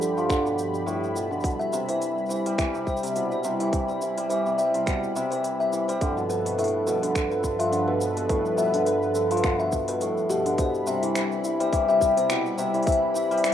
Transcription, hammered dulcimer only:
0.01 0.28 D3 medium
0.17 0.35 F3 medium
0.30 0.49 D3 medium
0.45 0.92 B2 medium
0.74 1.35 G3 medium
0.86 1.20 A2 loud
1.15 1.35 B2 medium
1.31 1.49 D3 medium
1.44 1.77 B2 medium
1.73 2.73 C3 medium
1.89 2.29 E3 medium
2.30 2.57 E3 medium
2.46 4.16 G3 loud
2.58 2.77 E3 medium
2.74 3.02 C3 medium
3.03 3.20 C3 medium
3.16 3.49 B2 medium
3.44 4.45 C3 medium
3.60 4.00 E3 medium
4.01 4.29 E3 medium
4.18 5.88 G3 loud
4.30 4.49 E3 medium
4.46 4.73 C3 medium
4.74 4.92 C3 medium
4.87 5.20 B2 medium
5.16 6.06 C3 loud
5.32 5.71 E3 medium
5.72 6.06 E3 medium
5.89 6.06 G3 loud
6.01 6.20 D3 medium
6.17 6.44 B2 medium
6.45 6.63 B2 medium
6.58 6.92 A2 medium
6.87 7.06 B2 medium
7.02 7.42 D3 medium
7.43 7.70 D3 medium
7.59 7.77 F3 medium
7.72 7.92 D3 medium
7.88 8.15 B2 medium
8.16 8.35 B2 medium
8.29 8.63 A2 medium
8.57 8.77 B2 medium
8.73 9.14 D3 medium
9.15 9.42 D3 medium
9.31 9.49 F3 medium
9.43 9.63 D3 medium
9.60 9.87 B2 medium
9.88 10.06 B2 medium
10.01 10.35 A2 medium
10.29 10.49 B2 medium
10.46 10.63 D3 medium
10.58 10.92 B2 medium
10.87 11.87 C3 medium
11.03 11.43 E3 medium
11.44 11.71 E3 medium
11.60 13.30 G3 loud
11.72 11.92 E3 medium
11.89 12.16 C3 medium
12.17 12.35 C3 medium
12.30 12.63 B2 medium
12.58 13.54 C3 medium
12.74 13.14 E3 medium
13.15 13.43 E3 medium
13.31 13.54 G3 loud
13.44 13.54 E3 medium

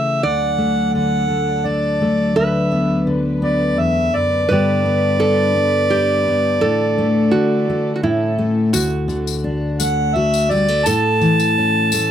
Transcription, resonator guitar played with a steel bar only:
0.23 2.42 D5 medium
2.36 4.47 B4 medium
4.49 5.19 B4 medium
5.20 5.87 A4 medium
5.90 6.63 G4 medium
6.61 7.28 A4 medium
7.31 7.94 F#4 medium
7.96 8.03 F#4 medium
8.03 8.70 E4 medium
8.73 10.82 F#4 medium
10.86 12.10 A4 medium

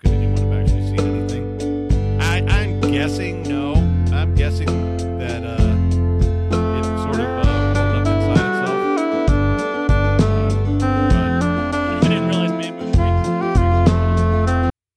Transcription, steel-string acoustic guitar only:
0.04 0.65 G3 medium
0.04 0.66 B3 medium
0.04 0.65 D4 medium
0.04 0.68 A4 medium
0.66 0.97 G3 soft
0.66 0.96 B3 soft
0.66 0.97 D4 soft
0.66 0.96 A4 medium
0.97 1.59 G3 soft
0.97 1.58 B3 medium
0.97 1.59 D4 soft
0.97 1.58 A4 medium
1.59 1.89 B3 soft
1.59 1.89 D4 soft
1.59 1.89 A4 soft
1.89 2.49 G3 medium
1.89 2.51 B3 medium
1.89 2.51 D4 medium
1.89 2.52 A4 medium
2.51 2.82 G3 soft
2.51 2.80 B3 medium
2.51 2.81 D4 medium
2.51 2.80 A4 medium
2.81 3.44 G3 soft
2.81 3.43 B3 medium
2.81 3.44 D4 medium
2.81 3.43 A4 medium
3.43 3.75 B3 soft
3.43 3.75 D4 soft
3.43 3.74 A4 soft
3.74 4.36 F3 medium
3.74 4.35 A3 medium
3.74 4.35 C4 medium
3.74 4.36 F4 medium
3.74 4.37 A4 medium
4.35 4.66 A3 soft
4.35 4.66 C4 medium
4.35 4.65 F4 medium
4.35 4.65 A4 medium
4.66 5.29 F3 soft
4.66 5.57 A3 medium
4.66 5.28 C4 medium
4.66 5.27 F4 medium
4.66 5.26 A4 medium
5.27 5.57 C4 soft
5.27 5.57 F4 soft
5.27 5.58 A4 medium
5.58 6.20 F3 medium
5.58 6.18 A3 medium
5.58 6.19 C4 medium
5.58 6.20 F4 medium
5.58 6.20 A4 medium
6.19 6.50 A3 medium
6.19 6.50 C4 soft
6.19 6.49 F4 medium
6.19 6.49 A4 medium
6.50 7.13 F3 medium
6.50 7.13 A3 medium
6.50 7.12 C4 medium
6.50 7.12 F4 medium
6.50 7.11 A4 medium
7.12 7.43 C4 soft
7.12 7.43 F4 soft
7.12 7.43 A4 medium
7.43 7.72 G3 medium
7.43 7.74 B3 medium
7.43 7.73 D4 medium
7.43 7.74 A4 medium
7.74 7.89 G3 medium
7.74 7.90 B3 soft
7.74 7.88 A4 medium
7.89 8.20 B3 soft
7.89 8.21 D4 soft
7.89 8.19 A4 soft
8.20 8.35 B3 soft
8.20 8.35 D4 soft
8.20 8.35 A4 soft
8.35 8.65 G3 medium
8.35 8.67 B3 medium
8.35 8.65 D4 medium
8.35 8.66 A4 medium
8.66 8.81 G3 soft
8.66 8.81 B3 medium
8.66 8.81 D4 medium
8.66 8.80 A4 medium
8.81 9.12 B3 soft
8.81 9.13 D4 soft
8.81 9.10 A4 soft
9.12 9.27 B3 soft
9.12 9.27 D4 soft
9.12 9.27 A4 soft
9.28 9.56 G3 medium
9.28 9.58 B3 medium
9.28 9.57 D4 medium
9.28 9.58 A4 medium
9.57 9.73 G3 medium
9.57 9.73 B3 soft
9.57 9.73 D4 medium
9.57 9.73 A4 medium
9.74 10.04 B3 soft
9.74 10.05 D4 soft
9.74 10.03 A4 soft
10.04 10.20 B3 soft
10.04 10.19 D4 soft
10.04 10.19 A4 soft
10.20 10.48 G3 medium
10.20 10.50 B3 medium
10.20 10.49 D4 medium
10.20 10.50 A4 medium
10.49 10.65 G3 soft
10.49 10.65 B3 medium
10.49 10.65 D4 medium
10.49 10.64 A4 medium
10.65 10.96 B3 soft
10.65 10.97 D4 soft
10.65 10.95 A4 soft
10.96 11.11 B3 soft
10.96 11.10 D4 soft
10.96 11.11 A4 soft
11.10 11.41 F2 medium
11.10 11.41 C3 medium
11.10 11.39 F3 medium
11.10 11.40 A3 medium
11.10 11.41 C4 medium
11.10 11.41 F4 medium
11.40 11.56 F3 medium
11.40 11.57 A3 medium
11.40 11.56 C4 medium
11.40 11.55 F4 medium
11.56 11.88 F3 soft
11.56 11.88 A3 soft
11.56 11.88 C4 medium
11.56 11.86 F4 soft
11.88 12.03 F3 soft
11.88 12.03 A3 soft
11.88 12.03 C4 soft
11.88 12.03 F4 soft
12.04 12.34 F2 medium
12.04 12.34 C3 medium
12.04 12.32 F3 medium
12.04 12.32 A3 medium
12.04 12.33 C4 medium
12.33 12.48 F3 medium
12.33 12.48 A3 medium
12.33 12.49 C4 medium
12.33 12.48 F4 medium
12.49 12.80 F3 soft
12.49 12.79 A3 soft
12.49 12.79 C4 soft
12.49 12.78 F4 soft
12.79 12.93 F3 soft
12.79 12.93 A3 soft
12.79 12.94 C4 soft
12.79 12.94 F4 soft
12.94 13.25 F2 medium
12.94 13.25 C3 medium
12.94 13.24 F3 medium
12.94 13.25 A3 medium
12.94 13.25 C4 medium
12.94 13.25 F4 medium
13.25 13.40 F3 soft
13.25 13.40 A3 medium
13.25 13.41 C4 medium
13.25 13.40 F4 medium
13.41 13.72 F3 soft
13.41 13.71 A3 soft
13.41 13.70 C4 soft
13.41 13.70 F4 soft
13.71 13.86 F3 soft
13.71 13.86 A3 soft
13.71 13.86 C4 soft
13.71 13.86 F4 medium
13.86 14.16 F2 medium
13.86 14.16 C3 medium
13.86 14.15 F3 medium
13.86 14.16 A3 medium
13.86 14.17 C4 medium
13.86 14.17 F4 medium
14.17 14.31 F3 soft
14.17 14.32 A3 soft
14.17 14.31 C4 soft
14.17 14.31 F4 medium
14.32 14.63 F3 soft
14.32 14.62 A3 soft
14.32 14.62 C4 soft
14.32 14.61 F4 soft
14.63 14.70 F3 soft
14.63 14.70 A3 soft
14.63 14.70 C4 soft
14.63 14.70 F4 soft

